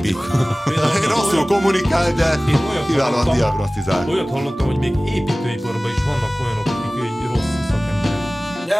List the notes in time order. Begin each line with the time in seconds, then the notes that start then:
Already playing: D2 F#3 A3 C4 F4
0.15 D5
0.31 F#3 C4 F4
1.15 D2 D3 F#3 A3 C4 F4
1.53 F5
1.72 D5
1.84 G1 G3 A#3 B3 D4 F4 A4 A#4, kick, closed hi-hat
2.20 D2 G4, kick
2.54 G3 B3 F4 A#4, snare, closed hi-hat
3.06 B3 F4 A#4
3.23 G1 F5, kick, closed hi-hat
3.43 A5
3.59 G#5
3.77 G5
3.91 G3 A#3 B3 D4 F4 A#4 F5, snare, closed hi-hat
4.13 A4
4.28 F5
4.46 D5
4.60 D2 G3 B3 D4 F4 A4, kick, closed hi-hat
4.80 F4
4.95 G1 A4, kick
5.28 G3 B3 F4 A#4 B4, snare, closed hi-hat
5.65 B4
5.97 G1, kick, closed hi-hat
6.65 G3 A#3 B3 D4 F4 A#4, snare, closed hi-hat
6.69 D5
7.04 A4
7.20 muted fingered electric bass stroke
7.34 D2 D3 F3 F#3 A3 C4 E4 F4, kick, closed hi-hat
7.69 A1 D4, kick
8.04 D3 F#3 C4 F4, snare, closed hi-hat
8.56 F#3 C4 F4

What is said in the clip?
tudjuk. Például Rosszul olyan- kommunikál, de kiválóan hallottam- diagnosztizál. Olyat hallottam, hogy még építőiparban is vannak olyanok, akik egy rossz szakemberek.